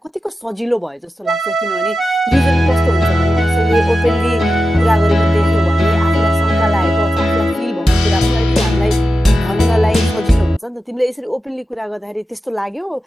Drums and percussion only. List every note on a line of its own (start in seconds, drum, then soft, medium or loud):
7.87 kick medium
7.87 crash medium
8.21 closed hi-hat medium
8.56 snare medium
8.56 closed hi-hat medium
8.91 closed hi-hat medium
9.25 kick medium
9.25 closed hi-hat medium
9.60 closed hi-hat medium
9.94 snare loud
9.94 closed hi-hat medium
10.29 kick medium
10.29 closed hi-hat soft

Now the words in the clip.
कतिको सजिलो भयो जस्तो लाग्छ किनभने युजली कस्तो हुन्छ भने कसैले ओपनली कुरा गरेको देख्यो भने आफूलाई शङ्का लागेको अथवा आफूलाई फिल भएको कुरा पनि अलिकति हामीलाई भन्नलाई सजिलो हुन्छ नि त। तिमीले यसरी ओपनली कुरा गर्दाखेरि त्यस्तो लाग्यो